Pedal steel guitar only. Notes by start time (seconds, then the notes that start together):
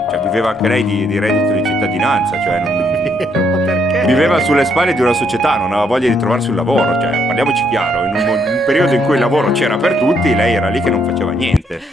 Already playing: G#5
1.30 D#5
1.65 F#5
1.99 G#5
2.34 F5
2.66 D#5
3.35 C#5
3.68 D#5
4.38 F5
4.71 F#5
5.06 G#5
5.40 G#5
6.78 F5
7.13 F#5
7.46 G#5
7.80 F5
8.15 D#5
8.47 C#5
9.84 D#5
10.17 F5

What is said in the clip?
cioè viveva anche lei di, di reddito di cittadinanza, cioè non... Vero, ma perché? Viveva sulle spalle di una società, non aveva voglia di trovarsi un lavoro, cioè parliamoci chiaro, in un, un periodo in cui il lavoro c'era per tutti, lei era lì che non faceva niente.